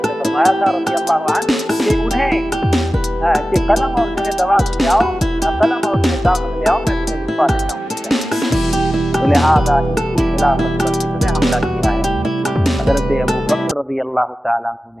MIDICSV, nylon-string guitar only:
0, 0, Header, 1, 2, 480
1, 0, Start_track
1, 0, Key_signature, 1, "minor"
1, 0, Tempo, 413793
1, 285, Time_signature, 4, 2, 24, 8
1, 15907, End_track
2, 0, Start_track
2, 0, Title_t, "Nylon-string guitar"
2, 0, Program_c, 0, 24
2, 45, Note_on_c, 0, 69, 88
2, 241, Note_off_c, 0, 69, 0
2, 285, Note_on_c, 0, 64, 95
2, 481, Note_off_c, 0, 64, 0
2, 525, Note_on_c, 0, 67, 80
2, 720, Note_off_c, 0, 67, 0
2, 767, Note_on_c, 0, 64, 84
2, 962, Note_off_c, 0, 64, 0
2, 1001, Note_on_c, 0, 67, 80
2, 1455, Note_off_c, 0, 67, 0
2, 1488, Note_on_c, 0, 69, 79
2, 1938, Note_off_c, 0, 69, 0
2, 1967, Note_on_c, 0, 64, 78
2, 2162, Note_off_c, 0, 64, 0
2, 2205, Note_on_c, 0, 64, 99
2, 2401, Note_off_c, 0, 64, 0
2, 2446, Note_on_c, 0, 67, 77
2, 2641, Note_off_c, 0, 67, 0
2, 2686, Note_on_c, 0, 64, 83
2, 2881, Note_off_c, 0, 64, 0
2, 2927, Note_on_c, 0, 67, 78
2, 3378, Note_off_c, 0, 67, 0
2, 3408, Note_on_c, 0, 71, 86
2, 3859, Note_off_c, 0, 71, 0
2, 3884, Note_on_c, 0, 69, 85
2, 4080, Note_off_c, 0, 69, 0
2, 4126, Note_on_c, 0, 64, 99
2, 4321, Note_off_c, 0, 64, 0
2, 4368, Note_on_c, 0, 67, 85
2, 4563, Note_off_c, 0, 67, 0
2, 4605, Note_on_c, 0, 64, 91
2, 4801, Note_off_c, 0, 64, 0
2, 4839, Note_on_c, 0, 67, 75
2, 5294, Note_off_c, 0, 67, 0
2, 5325, Note_on_c, 0, 71, 83
2, 5777, Note_off_c, 0, 71, 0
2, 5808, Note_on_c, 0, 66, 80
2, 6002, Note_off_c, 0, 66, 0
2, 6047, Note_on_c, 0, 64, 96
2, 6242, Note_off_c, 0, 64, 0
2, 6286, Note_on_c, 0, 67, 78
2, 6481, Note_off_c, 0, 67, 0
2, 6526, Note_on_c, 0, 64, 93
2, 6721, Note_off_c, 0, 64, 0
2, 6765, Note_on_c, 0, 67, 79
2, 7217, Note_off_c, 0, 67, 0
2, 7247, Note_on_c, 0, 71, 89
2, 7698, Note_off_c, 0, 71, 0
2, 7725, Note_on_c, 0, 69, 89
2, 7921, Note_off_c, 0, 69, 0
2, 7966, Note_on_c, 0, 64, 95
2, 8161, Note_off_c, 0, 64, 0
2, 8205, Note_on_c, 0, 67, 85
2, 8401, Note_off_c, 0, 67, 0
2, 8448, Note_on_c, 0, 64, 84
2, 8642, Note_off_c, 0, 64, 0
2, 8681, Note_on_c, 0, 67, 78
2, 9135, Note_off_c, 0, 67, 0
2, 9167, Note_on_c, 0, 69, 79
2, 9618, Note_off_c, 0, 69, 0
2, 9647, Note_on_c, 0, 64, 80
2, 9842, Note_off_c, 0, 64, 0
2, 9885, Note_on_c, 0, 64, 102
2, 10080, Note_off_c, 0, 64, 0
2, 10125, Note_on_c, 0, 67, 81
2, 10321, Note_off_c, 0, 67, 0
2, 10365, Note_on_c, 0, 64, 80
2, 10561, Note_off_c, 0, 64, 0
2, 10607, Note_on_c, 0, 67, 78
2, 11058, Note_off_c, 0, 67, 0
2, 11086, Note_on_c, 0, 71, 86
2, 11537, Note_off_c, 0, 71, 0
2, 11563, Note_on_c, 0, 69, 88
2, 11759, Note_off_c, 0, 69, 0
2, 11805, Note_on_c, 0, 64, 100
2, 12001, Note_off_c, 0, 64, 0
2, 12048, Note_on_c, 0, 67, 86
2, 12242, Note_off_c, 0, 67, 0
2, 12284, Note_on_c, 0, 64, 93
2, 12480, Note_off_c, 0, 64, 0
2, 12521, Note_on_c, 0, 67, 75
2, 12974, Note_off_c, 0, 67, 0
2, 13005, Note_on_c, 0, 71, 83
2, 13456, Note_off_c, 0, 71, 0
2, 13490, Note_on_c, 0, 66, 80
2, 13683, Note_off_c, 0, 66, 0
2, 13727, Note_on_c, 0, 64, 100
2, 13922, Note_off_c, 0, 64, 0
2, 13967, Note_on_c, 0, 67, 81
2, 14162, Note_off_c, 0, 67, 0
2, 14207, Note_on_c, 0, 64, 97
2, 14402, Note_off_c, 0, 64, 0
2, 14448, Note_on_c, 0, 67, 80
2, 14898, Note_off_c, 0, 67, 0
2, 14929, Note_on_c, 0, 71, 92
2, 15379, Note_off_c, 0, 71, 0
2, 15409, Note_on_c, 0, 69, 92
2, 15603, Note_off_c, 0, 69, 0
2, 15648, Note_on_c, 0, 64, 97
2, 15842, Note_off_c, 0, 64, 0
2, 15907, End_track
0, 0, End_of_file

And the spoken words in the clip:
से फरमाया था रज़ी अल्लाह कि उन्हें कि कलम और जो है दवात ले आओ कलम और जो है कागज़ ले आओ, मैं तुम्हें लिखवा देता हूँ कुछ तहरीर। तो लिहाजा इनकी खिलाफत पर किसने हमला किया है? हज़रत अबू बकर रज़ी अल्लाह तु